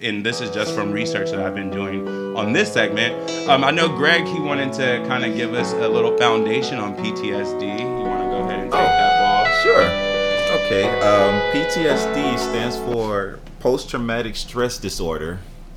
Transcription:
0.32 steel-string acoustic guitar E2
0.66 steel-string acoustic guitar E3
1.02 steel-string acoustic guitar E4
1.35 steel-string acoustic guitar G2
1.71 steel-string acoustic guitar G3
2.07 steel-string acoustic guitar B4
2.41 steel-string acoustic guitar G#2
2.75 steel-string acoustic guitar E3
3.10 steel-string acoustic guitar C#4
3.28 steel-string acoustic guitar E4
3.46 steel-string acoustic guitar F#2
3.80 steel-string acoustic guitar F#3
4.17 steel-string acoustic guitar C#4
4.50 steel-string acoustic guitar A2
4.86 steel-string acoustic guitar E3
5.21 steel-string acoustic guitar E4
5.56 steel-string acoustic guitar A2 F#3 A3 C#4 A4
5.91 steel-string acoustic guitar F#3
6.27 steel-string acoustic guitar C#4
6.62 steel-string acoustic guitar B2
6.98 steel-string acoustic guitar F#3
7.33 steel-string acoustic guitar D#4
7.69 steel-string acoustic guitar F#4
8.05 steel-string acoustic guitar B3
8.37 steel-string acoustic guitar F#3
8.72 steel-string acoustic guitar E2 G#4, fiddle F#5
9.09 steel-string acoustic guitar G#4
9.45 fiddle E5
9.78 steel-string acoustic guitar G2 B4, fiddle D5
10.14 steel-string acoustic guitar B4
10.83 steel-string acoustic guitar G#2 F#4, fiddle B4
11.01 steel-string acoustic guitar G#4
11.19 steel-string acoustic guitar G#4
11.88 steel-string acoustic guitar F#2 F#3 A3 C#4 A4
12.23 steel-string acoustic guitar F#4
12.41 steel-string acoustic guitar A4

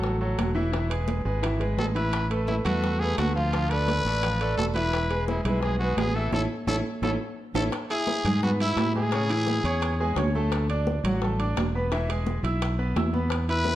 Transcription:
Already playing: fingered electric bass A1, grand piano F#3 F#4 A4
0.03 high bongo, high conga
0.21 grand piano F#3 F#4 A4, high conga
0.38 fingered electric bass E1, high bongo, low bongo, high conga, high timbale, low timbale
0.55 grand piano E3 E4 E5, high conga
0.72 grand piano E3 E4 E5, high bongo, high conga, high timbale
0.90 grand piano G#3 G#4 B4, high conga, high timbale
1.08 high bongo, high conga, high timbale, low timbale
1.25 fingered electric bass G#1, grand piano G#3 G#4 B4, high bongo
1.43 grand piano E3 E4 E5, high bongo, high conga, high timbale
1.60 grand piano G#3 G#4 B4, high bongo, high conga, high timbale
1.77 fingered electric bass A1, trumpet A4, high bongo, low bongo, low timbale
1.95 grand piano E3 E4 E5, trumpet B4, high bongo, high conga, high timbale
2.13 high bongo, high conga, high timbale
2.31 grand piano A3 A4 B4, high conga, high timbale
2.48 trumpet E4, high bongo, high conga, low timbale
2.65 fingered electric bass E2, grand piano A3 A4 B4, trumpet F#4, high conga, low conga, high timbale
2.83 high bongo, high conga, low conga
3.00 grand piano A3 A4 B4, trumpet G#4, high conga
3.18 fingered electric bass D2, trumpet F#4, high bongo, low bongo, high conga, high timbale, low timbale
3.35 grand piano F3 F4 F5, trumpet F4, high conga
3.53 grand piano F3 F4 F5, high bongo, high conga, high timbale
3.70 grand piano A3 A4 D5, trumpet B4, high conga, high timbale
3.88 high bongo, high conga, high timbale, low timbale
4.05 fingered electric bass A1, grand piano A3 A4 D5, high bongo
4.23 grand piano F3 F4 F5, high bongo, high conga, high timbale
4.41 grand piano A3 A4 D5, high bongo, high conga, high timbale
4.57 fingered electric bass E1, trumpet A4, high bongo, low bongo, high conga, low timbale
4.75 grand piano E3 E4 E5, trumpet B4, high bongo, high conga, high timbale
4.93 high bongo, high conga, high timbale
5.11 grand piano G#3 G#4 B4, high conga, high timbale
5.27 trumpet E4, high bongo, high conga, low timbale
5.44 fingered electric bass B1, grand piano G#3 G#4 B4, trumpet E4, high conga, low conga, high timbale
5.61 trumpet G#4, high bongo, high conga, low conga
5.79 grand piano G#3 G#4 B4, trumpet F#4, high conga
5.97 fingered electric bass A1, trumpet G#4, high bongo, low bongo, high conga, high timbale, low timbale
6.15 grand piano E3 E4 E5, trumpet A4
6.32 fingered electric bass A1, grand piano C#4 E4 A4, trumpet A4, low bongo, high conga, high timbale
6.67 fingered electric bass A1, grand piano C#4 E4 A4, trumpet A4, low bongo, high conga, high timbale
7.02 fingered electric bass A1, grand piano C#4 E4 A4, trumpet A4, low bongo, high conga, high timbale
7.54 fingered electric bass A1, grand piano C#4 E4 A4, trumpet A4, low bongo, high conga, high timbale
7.72 high bongo, high conga, high timbale
7.90 grand piano E4 E5 E6, trumpet G#4, high conga, high timbale
8.07 high bongo, high conga, low timbale
8.24 fingered electric bass G#2, grand piano G#3 G#4 G#5, high conga, low conga, high timbale
8.43 grand piano B3 B4 B5, trumpet F#4, high bongo, high conga, low conga
8.60 grand piano E4 E5 E6, trumpet E4, high conga, high timbale
8.77 fingered electric bass A2, high bongo, low bongo, high conga, high timbale, low timbale
8.95 grand piano G#3 G#4 G#5, trumpet G#4, high conga
9.12 grand piano C#3 C#4 C#5, high bongo, high conga, high timbale
9.30 grand piano E3 E4 E5, high bongo, high conga, high timbale
9.47 high bongo, high conga, low timbale
9.64 fingered electric bass E2, grand piano C#4 C#5 C#6, high conga, high timbale
9.82 high bongo, high conga, high timbale
9.99 grand piano G#3 G#4 G#5, high bongo, high conga
10.16 fingered electric bass D2, grand piano C#4 C#5 C#6, high bongo, low bongo, high conga, high timbale, low timbale
10.34 grand piano A3 A4 A5, high bongo, high conga
10.52 high bongo, high conga, high timbale
10.70 grand piano D4 D5 D6, high conga, high timbale
10.87 high bongo, high conga, low timbale
11.04 fingered electric bass A1, grand piano F#3 F#4 F#5, high conga, low conga, high timbale
11.22 grand piano A3 A4 A5, high bongo, high conga, low conga
11.39 grand piano D4 D5 D6, high conga, high timbale
11.56 fingered electric bass E1, high bongo, low bongo, high conga, high timbale, low timbale
11.75 grand piano B3 B4 B5
11.92 grand piano E3 E4 E5, high bongo, high conga, high timbale
12.09 grand piano G#3 G#4 G#5, high bongo, high conga, high timbale
12.26 high bongo, high conga, low timbale
12.43 fingered electric bass B1, grand piano E4 E5 E6, high conga, high timbale
12.62 high bongo, high conga, high timbale
12.79 grand piano B3 B4 B5, high bongo, high conga
12.96 fingered electric bass E2, grand piano E4 E5 E6, high bongo, low bongo, high conga, high timbale, low timbale
13.13 grand piano B3 B4 B5, high bongo, high conga
13.30 high bongo, high timbale
13.48 grand piano E4 E5 E6, trumpet B4, high conga, high timbale
13.65 high bongo, high conga, low timbale

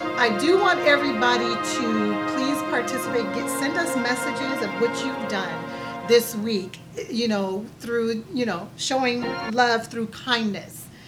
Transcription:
Already playing: violin section F5
0.02 double bass section G#1, cello section G#2, french horn section F4, violin section C5, viola section C5 D#5
0.78 violin section A#4
1.16 french horn section F4, violin section G#4
1.54 french horn section D#4
2.30 violin section C5
2.67 french horn section F4
3.05 double bass section A#1, cello section A#2, french horn section C#4, viola section A#4 C5, violin section F5, taiko
3.82 french horn section C4
4.19 french horn section A#3, taiko
4.39 french horn section D#4
4.55 french horn section C#4, violin section A#4
4.97 violin section G#4
5.34 violin section A#4
5.72 violin section F4
9.21 double bass section A#1, tuba A#1, trombone section F3 C#4, violin section C4 A#4 F6, cello section F4, viola section F4, french horn section F4, taiko, sub drop
9.41 double bass section A#1, violin section F4 C#5

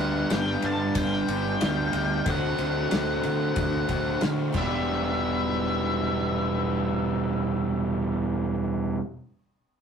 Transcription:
Already playing: fingered electric bass D2, overdriven electric guitar G2 D3 G3 B3 D4 G4, twelve-string acoustic guitar D4, lead electric guitar F#5
0.30 fingered electric bass G1, twelve-string acoustic guitar D4, lead electric guitar G5, snare, ride
0.62 fingered electric bass G2, twelve-string acoustic guitar B3, lead electric guitar A5, ride
0.95 fingered electric bass G1, twelve-string acoustic guitar D4, lead electric guitar G5, kick, ride
1.27 fingered electric bass G1, overdriven electric guitar G2 D3 G3 B3 D4 G4, ride
1.60 fingered electric bass D2, overdriven electric guitar G2 D3 G3 B3 D4, twelve-string acoustic guitar D4, snare, ride
1.65 overdriven electric guitar G4
1.93 fingered electric bass D2, ride
2.26 fingered electric bass D2, overdriven electric guitar D3 A3 C4 F#4, twelve-string acoustic guitar A3, kick, ride
2.30 lead electric guitar F#5
2.58 fingered electric bass D2, twelve-string acoustic guitar F#4, ride
2.91 fingered electric bass D2, twelve-string acoustic guitar C4, snare, ride
3.23 fingered electric bass D3, twelve-string acoustic guitar A3, ride
3.56 fingered electric bass D2, twelve-string acoustic guitar C4, kick, ride
3.88 fingered electric bass D2, overdriven electric guitar D3 A3 C4 F#4, twelve-string acoustic guitar F#4, kick, ride
4.20 overdriven electric guitar D3 A3 C4 F#4, fingered electric bass D3, twelve-string acoustic guitar C4, snare, ride
4.52 fingered electric bass E1, overdriven electric guitar E2 B2 E3 G3 B3, twelve-string acoustic guitar G3 B3 D4, kick, crash
4.57 overdriven electric guitar G4, lead electric guitar E5

